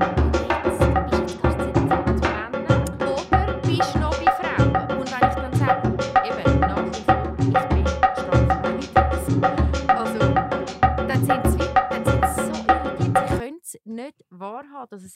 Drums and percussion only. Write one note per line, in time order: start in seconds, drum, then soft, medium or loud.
0.01 bombo rim medium
0.01 cowbell medium
0.01 djembe slap medium
0.01 shekere soft
0.16 bombo low loud
0.16 djembe slap medium
0.16 high conga medium
0.16 djembe tone medium
0.16 djembe bass medium
0.33 bombo rim soft
0.33 cowbell medium
0.33 djembe tone medium
0.33 high conga soft
0.33 djembe tone medium
0.33 shekere soft
0.50 djembe slap loud
0.50 high conga soft
0.64 cowbell medium
0.64 djembe slap medium
0.64 high conga medium
0.64 djembe tone medium
0.80 bombo low loud
0.80 cowbell medium
0.80 djembe tone loud
0.80 djembe bass medium
0.80 low conga medium
0.80 shekere medium
0.96 bombo rim medium
0.96 djembe tone medium
1.11 bombo rim soft
1.11 cowbell soft
1.11 djembe slap medium
1.11 high conga medium
1.11 djembe tone loud
1.11 shekere soft
1.28 djembe slap soft
1.28 shekere soft
1.44 bombo rim soft
1.44 bombo low loud
1.44 cowbell soft
1.44 djembe tone loud
1.44 djembe bass medium
1.59 bombo rim soft
1.59 cowbell soft
1.59 djembe slap medium
1.59 high conga medium
1.59 djembe tone medium
1.75 bombo rim soft
1.75 djembe tone loud
1.75 low conga medium
1.75 shekere medium
1.91 bombo rim medium
1.91 cowbell medium
1.91 high conga soft
1.91 djembe tone loud
2.07 bombo low loud
2.07 djembe slap medium
2.07 high conga medium
2.07 djembe bass medium
2.22 bombo rim soft
2.22 cowbell soft
2.22 djembe slap soft
2.22 djembe tone medium
2.22 shekere soft
2.25 djembe slap loud
2.38 djembe slap soft
2.53 cowbell soft
2.53 djembe slap medium
2.53 high conga medium
2.69 bombo low loud
2.69 cowbell medium
2.69 low conga medium
2.69 djembe bass medium
2.69 shekere medium
2.85 djembe slap soft
2.85 djembe tone medium
3.00 cowbell medium
3.00 djembe slap medium
3.00 high conga medium
3.17 bombo rim soft
3.17 djembe slap soft
3.17 shekere soft
3.32 bombo rim medium
3.32 bombo low medium
3.32 djembe bass medium
3.48 cowbell medium
3.48 djembe slap medium
3.48 high conga medium
3.48 djembe tone medium
3.63 bombo rim soft
3.63 low conga medium
3.63 shekere medium
3.80 bombo rim medium
3.80 cowbell soft
3.95 bombo rim soft
3.95 bombo low medium
3.95 djembe slap medium
3.95 high conga medium
3.95 djembe bass medium
4.11 cowbell soft
4.11 high conga soft
4.11 djembe tone medium
4.11 shekere soft
4.27 bombo rim loud
4.43 cowbell soft
4.43 djembe slap medium
4.43 high conga medium
4.43 shekere soft
4.58 bombo low loud
4.58 cowbell medium
4.58 low conga medium
4.58 djembe bass medium
4.58 shekere medium
4.75 bombo rim medium
4.75 djembe slap soft
4.75 djembe tone medium
4.89 cowbell medium
4.89 djembe slap medium
4.89 high conga medium
5.06 bombo rim soft
5.06 djembe slap soft
5.06 shekere medium
5.21 bombo rim loud
5.21 bombo low loud
5.21 cowbell soft
5.21 djembe bass medium
5.37 cowbell soft
5.37 djembe slap medium
5.37 djembe tone medium
5.53 bombo rim soft
5.53 low conga medium
5.53 shekere medium
5.67 bombo rim medium
5.67 cowbell medium
5.83 bombo rim soft
5.83 bombo low loud
5.83 djembe slap medium
5.83 high conga medium
5.83 djembe bass medium
5.99 cowbell medium
5.99 djembe tone medium
5.99 high conga soft
5.99 shekere medium
6.16 bombo rim loud
6.30 cowbell medium
6.30 djembe slap medium
6.30 high conga medium
6.30 shekere soft
6.45 bombo low loud
6.45 cowbell medium
6.45 low conga medium
6.45 djembe bass medium
6.45 shekere medium
6.61 bombo rim medium
6.61 djembe slap soft
6.61 djembe tone medium
6.76 cowbell medium
6.76 djembe slap medium
6.76 high conga medium
6.93 bombo rim soft
6.93 djembe slap soft
6.93 shekere soft
7.08 bombo rim loud
7.08 bombo low loud
7.08 cowbell medium
7.08 djembe bass medium
7.23 djembe slap medium
7.23 high conga medium
7.23 djembe tone medium
7.39 bombo rim soft
7.39 low conga medium
7.39 shekere medium
7.55 bombo rim medium
7.55 cowbell medium
7.70 bombo rim soft
7.70 bombo low loud
7.70 djembe slap medium
7.70 high conga medium
7.70 djembe bass medium
7.86 cowbell medium
7.86 djembe tone medium
7.86 high conga soft
7.86 shekere medium
8.03 bombo rim loud
8.17 cowbell medium
8.17 djembe slap medium
8.17 high conga medium
8.17 shekere soft
8.32 bombo rim soft
8.32 bombo low loud
8.32 cowbell medium
8.32 high conga soft
8.32 low conga medium
8.32 djembe bass medium
8.32 shekere medium
8.49 bombo rim medium
8.49 high conga soft
8.49 djembe tone medium
8.49 shekere soft
8.64 cowbell medium
8.64 djembe slap medium
8.64 high conga medium
8.81 djembe slap soft
8.81 high conga soft
8.81 shekere soft
8.96 bombo rim loud
8.96 bombo low loud
8.96 cowbell medium
8.96 djembe slap soft
8.96 djembe bass medium
9.11 cowbell medium
9.11 djembe slap medium
9.11 high conga medium
9.11 djembe tone medium
9.11 shekere soft
9.28 low conga medium
9.28 shekere medium
9.43 bombo rim medium
9.43 cowbell medium
9.43 djembe slap soft
9.43 shekere soft
9.58 bombo low loud
9.58 djembe slap medium
9.58 djembe bass medium
9.58 low conga soft
9.73 cowbell soft
9.73 djembe tone medium
9.73 low conga soft
9.73 shekere soft
9.89 bombo rim loud
9.89 djembe slap soft
9.89 high conga medium
10.05 cowbell soft
10.05 djembe slap medium
10.05 high conga medium
10.05 shekere soft
10.20 bombo low loud
10.20 cowbell medium
10.20 low conga medium
10.20 djembe bass medium
10.20 shekere medium
10.36 bombo rim medium
10.36 djembe slap soft
10.36 djembe tone medium
10.51 cowbell medium
10.51 djembe slap medium
10.51 high conga medium
10.67 bombo rim soft
10.67 djembe slap soft
10.67 shekere soft
10.83 bombo rim loud
10.83 bombo low loud
10.98 cowbell medium
10.98 djembe slap medium
10.98 djembe tone medium
10.98 high conga medium
11.14 bombo rim soft
11.14 low conga medium
11.14 shekere medium
11.29 bombo rim loud
11.29 cowbell medium
11.44 bombo rim soft
11.44 bombo low loud
11.44 djembe slap medium
11.44 high conga medium
11.44 djembe bass medium
11.59 cowbell medium
11.59 high conga soft
11.59 djembe tone medium
11.59 shekere soft
11.76 bombo rim loud
11.90 cowbell medium
11.90 djembe slap medium
11.90 high conga medium
11.90 shekere soft
12.05 bombo low loud
12.05 cowbell medium
12.05 low conga medium
12.05 djembe bass medium
12.05 shekere medium
12.23 bombo rim medium
12.23 djembe slap soft
12.23 djembe tone medium
12.37 cowbell medium
12.37 djembe slap medium
12.37 high conga medium
12.54 bombo rim soft
12.54 djembe slap soft
12.54 shekere soft
12.69 bombo rim loud
12.69 cowbell medium
12.69 djembe bass medium
12.84 cowbell soft
12.84 djembe slap medium
12.84 high conga medium
12.84 djembe tone medium
12.99 bombo rim soft
12.99 low conga medium
12.99 shekere medium
13.15 bombo rim medium
13.15 cowbell medium
13.30 bombo rim soft
13.30 bombo low loud
13.30 djembe slap medium
13.30 high conga medium
13.30 djembe bass medium